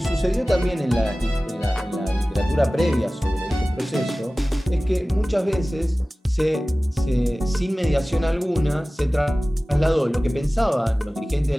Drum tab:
HH |--x---x---x---x-|--x---x---x---x-|--x---x---x---x-|--x---x---x---x-|
SH |xxxxxxxxxxxxxxxx|xxxxxxxxxxxxxxxx|xxxxxxxxxxxxxxxx|xxxxxxxxxxxxxxxx|
CP |------------x---|----------------|----------------|----------------|
SD |----r-r-----r---|----r---o-ooo-oo|----r-r-----r---|----r---------r-|
BD |o--o--o----o----|o-----o-o-------|o--o--o----o----|o-----o-o--o----|

HH |--x---x---x---x-|
SH |xxxxxxxxxxxxxxxx|
CP |----------------|
SD |----r-r-----r---|
BD |o--o--o----o----|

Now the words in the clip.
sucedió también en la, en la, literatura previa sobre este proceso es que muchas veces, se, sin mediación alguna, se trasladó lo que pensaban los dirigentes de